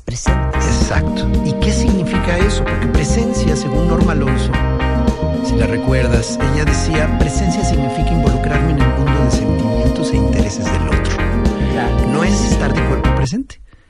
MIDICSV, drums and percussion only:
0, 0, Header, 1, 2, 480
1, 0, Start_track
1, 0, Tempo, 532387
1, 249, Time_signature, 4, 2, 24, 8
1, 11945, End_track
2, 0, Start_track
2, 0, Title_t, "Drums"
2, 248, Note_on_c, 9, 42, 59
2, 251, Note_on_c, 9, 36, 103
2, 338, Note_off_c, 9, 42, 0
2, 341, Note_off_c, 9, 36, 0
2, 490, Note_on_c, 9, 46, 51
2, 580, Note_off_c, 9, 46, 0
2, 622, Note_on_c, 9, 42, 36
2, 623, Note_on_c, 9, 63, 68
2, 712, Note_off_c, 9, 42, 0
2, 713, Note_off_c, 9, 63, 0
2, 730, Note_on_c, 9, 36, 100
2, 732, Note_on_c, 9, 42, 60
2, 733, Note_on_c, 9, 62, 35
2, 735, Note_on_c, 9, 38, 106
2, 820, Note_off_c, 9, 36, 0
2, 822, Note_off_c, 9, 42, 0
2, 824, Note_off_c, 9, 62, 0
2, 826, Note_off_c, 9, 38, 0
2, 863, Note_on_c, 9, 64, 65
2, 953, Note_off_c, 9, 64, 0
2, 964, Note_on_c, 9, 62, 31
2, 964, Note_on_c, 9, 63, 71
2, 964, Note_on_c, 9, 64, 63
2, 972, Note_on_c, 9, 46, 50
2, 1054, Note_off_c, 9, 62, 0
2, 1054, Note_off_c, 9, 63, 0
2, 1054, Note_off_c, 9, 64, 0
2, 1062, Note_off_c, 9, 46, 0
2, 1099, Note_on_c, 9, 42, 42
2, 1189, Note_off_c, 9, 42, 0
2, 1205, Note_on_c, 9, 62, 31
2, 1205, Note_on_c, 9, 63, 61
2, 1209, Note_on_c, 9, 36, 98
2, 1212, Note_on_c, 9, 42, 62
2, 1295, Note_off_c, 9, 62, 0
2, 1295, Note_off_c, 9, 63, 0
2, 1300, Note_off_c, 9, 36, 0
2, 1303, Note_off_c, 9, 42, 0
2, 1452, Note_on_c, 9, 46, 59
2, 1542, Note_off_c, 9, 46, 0
2, 1584, Note_on_c, 9, 42, 42
2, 1590, Note_on_c, 9, 63, 68
2, 1674, Note_off_c, 9, 42, 0
2, 1680, Note_off_c, 9, 63, 0
2, 1691, Note_on_c, 9, 36, 110
2, 1693, Note_on_c, 9, 42, 57
2, 1699, Note_on_c, 9, 38, 110
2, 1781, Note_off_c, 9, 36, 0
2, 1783, Note_off_c, 9, 42, 0
2, 1789, Note_off_c, 9, 38, 0
2, 1832, Note_on_c, 9, 63, 63
2, 1922, Note_off_c, 9, 63, 0
2, 1929, Note_on_c, 9, 46, 58
2, 1935, Note_on_c, 9, 62, 32
2, 1935, Note_on_c, 9, 64, 66
2, 2019, Note_off_c, 9, 46, 0
2, 2025, Note_off_c, 9, 62, 0
2, 2025, Note_off_c, 9, 64, 0
2, 2061, Note_on_c, 9, 42, 34
2, 2151, Note_off_c, 9, 42, 0
2, 2166, Note_on_c, 9, 62, 28
2, 2176, Note_on_c, 9, 36, 103
2, 2177, Note_on_c, 9, 42, 54
2, 2256, Note_off_c, 9, 62, 0
2, 2266, Note_off_c, 9, 36, 0
2, 2267, Note_off_c, 9, 42, 0
2, 2416, Note_on_c, 9, 46, 54
2, 2418, Note_on_c, 9, 62, 32
2, 2506, Note_off_c, 9, 46, 0
2, 2508, Note_off_c, 9, 62, 0
2, 2542, Note_on_c, 9, 42, 41
2, 2545, Note_on_c, 9, 63, 71
2, 2632, Note_off_c, 9, 42, 0
2, 2635, Note_off_c, 9, 63, 0
2, 2654, Note_on_c, 9, 36, 116
2, 2656, Note_on_c, 9, 42, 63
2, 2660, Note_on_c, 9, 38, 91
2, 2744, Note_off_c, 9, 36, 0
2, 2747, Note_off_c, 9, 42, 0
2, 2750, Note_off_c, 9, 38, 0
2, 2786, Note_on_c, 9, 64, 65
2, 2876, Note_off_c, 9, 64, 0
2, 2888, Note_on_c, 9, 63, 71
2, 2888, Note_on_c, 9, 64, 72
2, 2897, Note_on_c, 9, 46, 55
2, 2978, Note_off_c, 9, 63, 0
2, 2978, Note_off_c, 9, 64, 0
2, 2987, Note_off_c, 9, 46, 0
2, 3021, Note_on_c, 9, 42, 39
2, 3112, Note_off_c, 9, 42, 0
2, 3134, Note_on_c, 9, 36, 93
2, 3134, Note_on_c, 9, 62, 30
2, 3134, Note_on_c, 9, 63, 62
2, 3141, Note_on_c, 9, 42, 60
2, 3224, Note_off_c, 9, 36, 0
2, 3224, Note_off_c, 9, 62, 0
2, 3224, Note_off_c, 9, 63, 0
2, 3231, Note_off_c, 9, 42, 0
2, 3373, Note_on_c, 9, 62, 34
2, 3377, Note_on_c, 9, 46, 62
2, 3463, Note_off_c, 9, 62, 0
2, 3467, Note_off_c, 9, 46, 0
2, 3507, Note_on_c, 9, 42, 45
2, 3513, Note_on_c, 9, 63, 66
2, 3597, Note_off_c, 9, 42, 0
2, 3603, Note_off_c, 9, 63, 0
2, 3613, Note_on_c, 9, 36, 114
2, 3614, Note_on_c, 9, 42, 57
2, 3619, Note_on_c, 9, 38, 112
2, 3619, Note_on_c, 9, 62, 34
2, 3703, Note_off_c, 9, 36, 0
2, 3704, Note_off_c, 9, 42, 0
2, 3709, Note_off_c, 9, 38, 0
2, 3709, Note_off_c, 9, 62, 0
2, 3754, Note_on_c, 9, 63, 68
2, 3844, Note_off_c, 9, 63, 0
2, 3851, Note_on_c, 9, 46, 64
2, 3855, Note_on_c, 9, 62, 30
2, 3855, Note_on_c, 9, 64, 63
2, 3942, Note_off_c, 9, 46, 0
2, 3945, Note_off_c, 9, 62, 0
2, 3945, Note_off_c, 9, 64, 0
2, 3981, Note_on_c, 9, 42, 35
2, 4072, Note_off_c, 9, 42, 0
2, 4097, Note_on_c, 9, 36, 101
2, 4098, Note_on_c, 9, 42, 57
2, 4187, Note_off_c, 9, 36, 0
2, 4188, Note_off_c, 9, 42, 0
2, 4335, Note_on_c, 9, 46, 50
2, 4425, Note_off_c, 9, 46, 0
2, 4464, Note_on_c, 9, 42, 40
2, 4466, Note_on_c, 9, 63, 74
2, 4554, Note_off_c, 9, 42, 0
2, 4556, Note_off_c, 9, 63, 0
2, 4575, Note_on_c, 9, 36, 95
2, 4576, Note_on_c, 9, 42, 66
2, 4579, Note_on_c, 9, 38, 114
2, 4579, Note_on_c, 9, 62, 31
2, 4665, Note_off_c, 9, 36, 0
2, 4666, Note_off_c, 9, 42, 0
2, 4669, Note_off_c, 9, 38, 0
2, 4669, Note_off_c, 9, 62, 0
2, 4712, Note_on_c, 9, 64, 67
2, 4802, Note_off_c, 9, 64, 0
2, 4815, Note_on_c, 9, 46, 54
2, 4817, Note_on_c, 9, 62, 35
2, 4817, Note_on_c, 9, 63, 68
2, 4817, Note_on_c, 9, 64, 70
2, 4905, Note_off_c, 9, 46, 0
2, 4907, Note_off_c, 9, 62, 0
2, 4907, Note_off_c, 9, 63, 0
2, 4907, Note_off_c, 9, 64, 0
2, 4941, Note_on_c, 9, 42, 44
2, 5031, Note_off_c, 9, 42, 0
2, 5054, Note_on_c, 9, 36, 95
2, 5056, Note_on_c, 9, 62, 27
2, 5056, Note_on_c, 9, 63, 60
2, 5058, Note_on_c, 9, 42, 60
2, 5144, Note_off_c, 9, 36, 0
2, 5147, Note_off_c, 9, 62, 0
2, 5147, Note_off_c, 9, 63, 0
2, 5148, Note_off_c, 9, 42, 0
2, 5296, Note_on_c, 9, 46, 61
2, 5297, Note_on_c, 9, 62, 32
2, 5386, Note_off_c, 9, 46, 0
2, 5387, Note_off_c, 9, 62, 0
2, 5428, Note_on_c, 9, 42, 43
2, 5434, Note_on_c, 9, 63, 62
2, 5519, Note_off_c, 9, 42, 0
2, 5524, Note_off_c, 9, 63, 0
2, 5530, Note_on_c, 9, 42, 59
2, 5534, Note_on_c, 9, 36, 115
2, 5536, Note_on_c, 9, 38, 105
2, 5540, Note_on_c, 9, 62, 32
2, 5621, Note_off_c, 9, 42, 0
2, 5624, Note_off_c, 9, 36, 0
2, 5626, Note_off_c, 9, 38, 0
2, 5631, Note_off_c, 9, 62, 0
2, 5672, Note_on_c, 9, 63, 72
2, 5763, Note_off_c, 9, 63, 0
2, 5770, Note_on_c, 9, 46, 60
2, 5776, Note_on_c, 9, 64, 59
2, 5860, Note_off_c, 9, 46, 0
2, 5866, Note_off_c, 9, 64, 0
2, 5897, Note_on_c, 9, 42, 36
2, 5988, Note_off_c, 9, 42, 0
2, 6011, Note_on_c, 9, 62, 29
2, 6012, Note_on_c, 9, 42, 63
2, 6017, Note_on_c, 9, 36, 104
2, 6101, Note_off_c, 9, 62, 0
2, 6102, Note_off_c, 9, 42, 0
2, 6107, Note_off_c, 9, 36, 0
2, 6249, Note_on_c, 9, 46, 49
2, 6263, Note_on_c, 9, 63, 47
2, 6340, Note_off_c, 9, 46, 0
2, 6353, Note_off_c, 9, 63, 0
2, 6375, Note_on_c, 9, 42, 40
2, 6391, Note_on_c, 9, 63, 71
2, 6465, Note_off_c, 9, 42, 0
2, 6481, Note_off_c, 9, 63, 0
2, 6493, Note_on_c, 9, 42, 61
2, 6495, Note_on_c, 9, 36, 111
2, 6496, Note_on_c, 9, 38, 99
2, 6502, Note_on_c, 9, 62, 37
2, 6583, Note_off_c, 9, 42, 0
2, 6585, Note_off_c, 9, 36, 0
2, 6586, Note_off_c, 9, 38, 0
2, 6592, Note_off_c, 9, 62, 0
2, 6634, Note_on_c, 9, 64, 74
2, 6724, Note_off_c, 9, 64, 0
2, 6730, Note_on_c, 9, 46, 57
2, 6736, Note_on_c, 9, 62, 33
2, 6736, Note_on_c, 9, 63, 70
2, 6736, Note_on_c, 9, 64, 72
2, 6820, Note_off_c, 9, 46, 0
2, 6827, Note_off_c, 9, 62, 0
2, 6827, Note_off_c, 9, 63, 0
2, 6827, Note_off_c, 9, 64, 0
2, 6854, Note_on_c, 9, 42, 46
2, 6944, Note_off_c, 9, 42, 0
2, 6973, Note_on_c, 9, 42, 56
2, 6973, Note_on_c, 9, 62, 31
2, 6973, Note_on_c, 9, 63, 58
2, 6974, Note_on_c, 9, 36, 101
2, 7063, Note_off_c, 9, 42, 0
2, 7063, Note_off_c, 9, 62, 0
2, 7063, Note_off_c, 9, 63, 0
2, 7064, Note_off_c, 9, 36, 0
2, 7211, Note_on_c, 9, 62, 35
2, 7214, Note_on_c, 9, 46, 61
2, 7301, Note_off_c, 9, 62, 0
2, 7304, Note_off_c, 9, 46, 0
2, 7343, Note_on_c, 9, 42, 45
2, 7352, Note_on_c, 9, 63, 63
2, 7434, Note_off_c, 9, 42, 0
2, 7442, Note_off_c, 9, 63, 0
2, 7450, Note_on_c, 9, 42, 60
2, 7453, Note_on_c, 9, 36, 115
2, 7455, Note_on_c, 9, 38, 109
2, 7540, Note_off_c, 9, 42, 0
2, 7543, Note_off_c, 9, 36, 0
2, 7545, Note_off_c, 9, 38, 0
2, 7597, Note_on_c, 9, 63, 63
2, 7687, Note_off_c, 9, 63, 0
2, 7688, Note_on_c, 9, 46, 66
2, 7702, Note_on_c, 9, 62, 28
2, 7702, Note_on_c, 9, 64, 65
2, 7778, Note_off_c, 9, 46, 0
2, 7792, Note_off_c, 9, 62, 0
2, 7792, Note_off_c, 9, 64, 0
2, 7817, Note_on_c, 9, 42, 38
2, 7907, Note_off_c, 9, 42, 0
2, 7932, Note_on_c, 9, 42, 63
2, 7936, Note_on_c, 9, 36, 96
2, 8022, Note_off_c, 9, 42, 0
2, 8026, Note_off_c, 9, 36, 0
2, 8170, Note_on_c, 9, 46, 50
2, 8183, Note_on_c, 9, 62, 31
2, 8261, Note_off_c, 9, 46, 0
2, 8273, Note_off_c, 9, 62, 0
2, 8301, Note_on_c, 9, 42, 42
2, 8308, Note_on_c, 9, 63, 72
2, 8391, Note_off_c, 9, 42, 0
2, 8399, Note_off_c, 9, 63, 0
2, 8412, Note_on_c, 9, 42, 66
2, 8413, Note_on_c, 9, 36, 105
2, 8415, Note_on_c, 9, 38, 104
2, 8418, Note_on_c, 9, 62, 33
2, 8502, Note_off_c, 9, 42, 0
2, 8503, Note_off_c, 9, 36, 0
2, 8505, Note_off_c, 9, 38, 0
2, 8508, Note_off_c, 9, 62, 0
2, 8552, Note_on_c, 9, 64, 71
2, 8642, Note_off_c, 9, 64, 0
2, 8651, Note_on_c, 9, 46, 63
2, 8655, Note_on_c, 9, 62, 32
2, 8655, Note_on_c, 9, 63, 76
2, 8655, Note_on_c, 9, 64, 74
2, 8741, Note_off_c, 9, 46, 0
2, 8745, Note_off_c, 9, 62, 0
2, 8745, Note_off_c, 9, 63, 0
2, 8745, Note_off_c, 9, 64, 0
2, 8777, Note_on_c, 9, 42, 43
2, 8868, Note_off_c, 9, 42, 0
2, 8890, Note_on_c, 9, 36, 95
2, 8890, Note_on_c, 9, 62, 29
2, 8890, Note_on_c, 9, 63, 59
2, 8893, Note_on_c, 9, 42, 56
2, 8980, Note_off_c, 9, 62, 0
2, 8980, Note_off_c, 9, 63, 0
2, 8981, Note_off_c, 9, 36, 0
2, 8983, Note_off_c, 9, 42, 0
2, 9131, Note_on_c, 9, 46, 56
2, 9221, Note_off_c, 9, 46, 0
2, 9259, Note_on_c, 9, 42, 41
2, 9271, Note_on_c, 9, 63, 72
2, 9349, Note_off_c, 9, 42, 0
2, 9361, Note_off_c, 9, 63, 0
2, 9367, Note_on_c, 9, 42, 56
2, 9368, Note_on_c, 9, 36, 122
2, 9372, Note_on_c, 9, 38, 110
2, 9457, Note_off_c, 9, 42, 0
2, 9458, Note_off_c, 9, 36, 0
2, 9463, Note_off_c, 9, 38, 0
2, 9506, Note_on_c, 9, 63, 68
2, 9596, Note_off_c, 9, 63, 0
2, 9602, Note_on_c, 9, 46, 65
2, 9610, Note_on_c, 9, 64, 64
2, 9692, Note_off_c, 9, 46, 0
2, 9700, Note_off_c, 9, 64, 0
2, 9733, Note_on_c, 9, 42, 41
2, 9823, Note_off_c, 9, 42, 0
2, 9842, Note_on_c, 9, 62, 32
2, 9846, Note_on_c, 9, 42, 61
2, 9850, Note_on_c, 9, 36, 110
2, 9932, Note_off_c, 9, 62, 0
2, 9936, Note_off_c, 9, 42, 0
2, 9940, Note_off_c, 9, 36, 0
2, 10087, Note_on_c, 9, 46, 55
2, 10177, Note_off_c, 9, 46, 0
2, 10211, Note_on_c, 9, 42, 43
2, 10218, Note_on_c, 9, 63, 73
2, 10301, Note_off_c, 9, 42, 0
2, 10308, Note_off_c, 9, 63, 0
2, 10325, Note_on_c, 9, 42, 64
2, 10326, Note_on_c, 9, 36, 116
2, 10328, Note_on_c, 9, 38, 111
2, 10415, Note_off_c, 9, 42, 0
2, 10417, Note_off_c, 9, 36, 0
2, 10418, Note_off_c, 9, 38, 0
2, 10460, Note_on_c, 9, 64, 61
2, 10550, Note_off_c, 9, 64, 0
2, 10564, Note_on_c, 9, 63, 72
2, 10564, Note_on_c, 9, 64, 75
2, 10566, Note_on_c, 9, 46, 55
2, 10654, Note_off_c, 9, 63, 0
2, 10654, Note_off_c, 9, 64, 0
2, 10656, Note_off_c, 9, 46, 0
2, 10694, Note_on_c, 9, 42, 41
2, 10785, Note_off_c, 9, 42, 0
2, 10804, Note_on_c, 9, 63, 60
2, 10806, Note_on_c, 9, 36, 100
2, 10811, Note_on_c, 9, 42, 62
2, 10894, Note_off_c, 9, 63, 0
2, 10896, Note_off_c, 9, 36, 0
2, 10901, Note_off_c, 9, 42, 0
2, 11050, Note_on_c, 9, 46, 66
2, 11140, Note_off_c, 9, 46, 0
2, 11175, Note_on_c, 9, 42, 47
2, 11181, Note_on_c, 9, 63, 71
2, 11265, Note_off_c, 9, 42, 0
2, 11272, Note_off_c, 9, 63, 0
2, 11283, Note_on_c, 9, 36, 109
2, 11283, Note_on_c, 9, 42, 64
2, 11288, Note_on_c, 9, 38, 114
2, 11289, Note_on_c, 9, 62, 30
2, 11373, Note_off_c, 9, 36, 0
2, 11373, Note_off_c, 9, 42, 0
2, 11378, Note_off_c, 9, 38, 0
2, 11379, Note_off_c, 9, 62, 0
2, 11423, Note_on_c, 9, 63, 70
2, 11513, Note_off_c, 9, 63, 0
2, 11520, Note_on_c, 9, 46, 64
2, 11527, Note_on_c, 9, 62, 30
2, 11527, Note_on_c, 9, 64, 59
2, 11610, Note_off_c, 9, 46, 0
2, 11617, Note_off_c, 9, 62, 0
2, 11617, Note_off_c, 9, 64, 0
2, 11648, Note_on_c, 9, 42, 41
2, 11738, Note_off_c, 9, 42, 0
2, 11759, Note_on_c, 9, 62, 30
2, 11760, Note_on_c, 9, 42, 61
2, 11764, Note_on_c, 9, 36, 104
2, 11850, Note_off_c, 9, 42, 0
2, 11850, Note_off_c, 9, 62, 0
2, 11854, Note_off_c, 9, 36, 0
2, 11945, End_track
0, 0, End_of_file